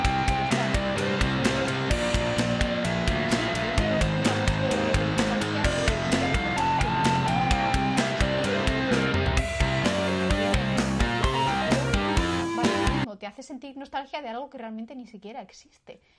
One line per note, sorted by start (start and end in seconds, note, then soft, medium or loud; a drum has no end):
0.00 0.26 C3 loud
0.00 0.48 G5 loud
0.04 0.20 C2 loud
0.04 0.27 G3 loud
0.04 0.27 C4 loud
0.04 kick loud
0.04 ride loud
0.27 0.44 C2 medium
0.27 0.49 C3 medium
0.27 0.50 G3 medium
0.27 0.50 C4 medium
0.27 kick medium
0.27 ride medium
0.51 0.72 C3 medium
0.51 0.67 C3 medium
0.51 0.72 G3 loud
0.51 0.72 C4 loud
0.51 0.75 E5 medium
0.51 snare loud
0.51 ride loud
0.73 0.90 C2 medium
0.73 0.95 C3 medium
0.73 0.96 G3 medium
0.73 0.96 C4 loud
0.73 0.97 D5 medium
0.73 kick medium
0.73 ride medium
0.96 1.13 G2 medium
0.96 1.18 C3 medium
0.96 1.19 G3 medium
0.96 1.19 C4 medium
0.96 1.63 C5 medium
0.96 ride loud
1.19 1.37 C2 medium
1.19 1.42 C3 medium
1.19 1.43 G3 medium
1.19 1.43 C4 medium
1.19 kick medium
1.19 ride medium
1.43 1.60 C2 medium
1.43 1.66 C3 loud
1.43 1.66 G3 loud
1.43 1.66 C4 loud
1.43 snare loud
1.43 ride loud
1.67 1.89 C3 medium
1.67 1.83 C3 medium
1.67 1.89 G3 medium
1.67 1.89 C4 loud
1.67 ride medium
1.91 2.07 A#1 loud
1.91 2.12 A#2 loud
1.91 2.13 F3 loud
1.91 2.13 A#3 loud
1.91 2.87 D5 loud
1.91 kick loud
1.91 crash loud
2.13 2.30 A#1 medium
2.13 2.35 A#2 medium
2.13 2.36 F3 medium
2.13 2.36 A#3 loud
2.13 kick medium
2.13 ride medium
2.37 2.53 A#1 medium
2.37 2.58 A#2 medium
2.37 2.59 F3 loud
2.37 2.60 A#3 loud
2.37 snare loud
2.37 ride loud
2.59 2.77 F2 medium
2.59 2.83 A#2 medium
2.59 2.83 F3 loud
2.59 2.83 A#3 loud
2.59 kick medium
2.59 ride medium
2.84 3.00 A#1 medium
2.84 3.06 A#2 medium
2.84 3.07 F3 loud
2.84 3.07 A#3 medium
2.84 3.80 E5 loud
2.84 ride loud
3.07 3.23 D2 medium
3.07 3.30 A#2 medium
3.07 3.30 F3 medium
3.07 3.31 A#3 medium
3.07 kick medium
3.07 ride medium
3.30 3.46 A#1 medium
3.30 3.53 A#2 loud
3.30 3.53 F3 loud
3.30 3.54 A#3 loud
3.30 snare loud
3.30 ride loud
3.54 3.70 A#1 loud
3.54 3.76 A#2 medium
3.54 3.76 F3 medium
3.54 3.76 A#3 medium
3.54 ride medium
3.77 3.93 G#1 loud
3.77 3.99 G#2 medium
3.77 3.99 D#3 loud
3.77 4.00 G#3 loud
3.77 4.00 D#5 loud
3.77 kick loud
3.77 ride loud
4.00 4.16 G#1 medium
4.00 4.22 G#2 medium
4.00 4.22 D#3 loud
4.00 4.23 G#3 loud
4.00 5.37 C5 medium
4.00 kick medium
4.00 ride medium
4.23 4.45 G#2 medium
4.23 4.40 G#2 medium
4.23 4.46 D#3 medium
4.23 4.46 G#3 medium
4.23 snare loud
4.23 ride loud
4.46 4.63 G#1 medium
4.46 4.68 G#2 medium
4.46 4.69 D#3 medium
4.46 4.70 G#3 loud
4.46 kick medium
4.46 ride medium
4.70 4.87 D#2 medium
4.70 4.92 G#2 medium
4.70 4.92 D#3 medium
4.70 4.93 G#3 medium
4.70 ride loud
4.93 5.10 G#1 medium
4.93 5.15 G#2 medium
4.93 5.16 D#3 medium
4.93 5.17 G#3 medium
4.93 kick medium
4.93 ride medium
5.16 5.33 G#1 loud
5.16 5.39 G#2 medium
5.16 5.39 D#3 loud
5.16 5.40 G#3 loud
5.16 snare loud
5.16 ride loud
5.40 5.62 G#2 medium
5.40 5.57 G#2 medium
5.40 5.63 D#3 loud
5.40 5.63 G#3 loud
5.40 ride medium
5.64 5.80 F1 loud
5.64 5.86 F2 loud
5.64 5.87 C3 loud
5.64 5.88 F3 loud
5.64 5.86 D5 loud
5.64 kick loud
5.64 crash loud
5.88 6.03 F1 medium
5.88 6.09 F2 medium
5.88 6.09 C3 loud
5.88 6.10 F3 medium
5.88 6.20 E5 loud
5.88 kick medium
5.88 ride medium
6.10 6.26 F1 medium
6.10 6.32 F2 medium
6.10 6.33 C3 medium
6.10 6.33 F3 medium
6.10 snare loud
6.10 ride loud
6.22 6.58 F5 loud
6.34 6.50 C2 medium
6.34 6.56 F2 medium
6.34 6.56 C3 loud
6.34 6.56 F3 loud
6.34 kick medium
6.34 ride medium
6.57 6.73 F1 loud
6.57 6.79 F2 medium
6.57 6.79 C3 medium
6.57 6.80 F3 loud
6.57 6.78 A5 loud
6.57 ride loud
6.79 6.97 A1 medium
6.79 7.02 F2 medium
6.79 7.03 C3 medium
6.79 7.03 F3 medium
6.79 7.28 A5 loud
6.79 kick medium
6.79 ride medium
7.03 7.20 F1 medium
7.03 7.26 F2 loud
7.03 7.27 C3 loud
7.03 7.27 F3 loud
7.03 snare loud
7.03 ride loud
7.27 7.43 A#1 loud
7.27 7.49 F2 medium
7.27 7.49 C3 medium
7.27 7.50 F3 loud
7.27 7.97 G5 loud
7.27 ride medium
7.50 7.66 C2 loud
7.50 7.72 C3 loud
7.50 7.73 G3 loud
7.50 7.73 C4 loud
7.50 kick loud
7.50 ride loud
7.74 7.90 C2 medium
7.74 7.96 C3 medium
7.74 7.96 G3 medium
7.74 7.97 C4 loud
7.74 kick loud
7.74 ride medium
7.97 8.13 C3 medium
7.97 8.19 C3 medium
7.97 8.19 G3 loud
7.97 8.20 C4 medium
7.97 8.21 E5 medium
7.97 snare loud
7.97 ride loud
8.20 8.36 C2 medium
8.20 8.42 C3 medium
8.20 8.43 G3 medium
8.20 8.43 C4 loud
8.20 8.45 D5 medium
8.20 kick medium
8.20 ride medium
8.44 8.60 G2 medium
8.44 8.66 C3 medium
8.44 8.66 G3 medium
8.44 8.67 C4 loud
8.44 8.94 C5 medium
8.44 ride loud
8.67 8.83 C2 medium
8.67 8.89 C3 medium
8.67 8.90 G3 medium
8.67 8.90 C4 medium
8.67 kick medium
8.67 ride medium
8.90 9.06 C2 medium
8.90 9.12 C3 loud
8.90 9.13 G3 loud
8.90 9.13 C4 loud
8.90 snare medium
8.94 9.11 A#4 medium
9.13 9.35 C3 medium
9.13 9.30 C3 medium
9.13 9.36 G3 medium
9.13 9.36 C4 medium
9.13 mid tom medium
9.26 floor tom medium
9.37 9.83 E5 loud
9.37 kick loud
9.37 crash loud
9.60 9.82 C2 loud
9.60 9.83 C3 loud
9.60 9.83 G3 loud
9.60 9.84 C4 loud
9.60 kick loud
9.83 10.27 F#2 loud
9.83 10.29 F#3 medium
9.83 10.29 C#4 loud
9.83 10.30 F#4 loud
9.83 10.07 D5 medium
9.83 snare loud
9.83 open hi-hat medium
10.08 10.30 C5 medium
10.30 10.52 G2 loud
10.30 10.52 G3 medium
10.30 10.53 D4 loud
10.30 10.53 G4 loud
10.30 10.53 D5 medium
10.30 kick loud
10.30 open hi-hat medium
10.52 10.76 C2 medium
10.52 10.75 C3 medium
10.52 10.76 G3 loud
10.52 10.76 C4 medium
10.52 10.76 C5 loud
10.52 kick loud
10.77 10.99 C2 medium
10.77 10.95 C3 medium
10.77 10.96 G3 medium
10.77 snare loud
10.77 open hi-hat medium
11.00 11.22 A#2 loud
11.00 11.22 A#3 medium
11.00 11.23 F4 medium
11.00 11.23 A#4 loud
11.00 kick loud
11.23 11.45 C3 loud
11.23 11.45 C4 medium
11.23 11.46 G4 loud
11.23 11.47 C5 loud
11.23 11.35 C6 medium
11.23 kick loud
11.23 open hi-hat medium
11.35 11.47 A#5 medium
11.46 11.69 C2 medium
11.46 11.69 C3 medium
11.46 11.69 G3 loud
11.46 11.69 C4 loud
11.46 11.59 G5 medium
11.62 11.72 D#5 medium
11.70 11.92 C2 medium
11.70 11.89 C3 medium
11.70 11.89 G3 medium
11.70 11.84 C5 medium
11.70 snare loud
11.70 open hi-hat medium
11.84 11.97 A#4 medium
11.93 12.15 G2 loud
11.93 12.16 G3 medium
11.93 12.16 D4 medium
11.93 12.16 G4 loud
11.93 kick loud
11.97 12.07 G4 medium
12.08 12.18 D#4 medium
12.16 12.39 F2 medium
12.16 12.39 F3 loud
12.16 12.40 C4 loud
12.16 13.04 E4 loud
12.16 12.40 F4 loud
12.16 kick loud
12.16 open hi-hat medium
12.40 muted overdriven electric guitar stroke medium
12.40 muted fingered electric bass stroke soft
12.63 12.85 G2 medium
12.63 12.86 G3 loud
12.63 12.86 D4 loud
12.63 12.87 G4 loud
12.63 snare loud
12.63 open hi-hat medium
12.87 13.04 C2 medium
12.87 13.04 C3 loud
12.87 13.04 G3 medium
12.87 13.04 C4 loud
12.87 kick loud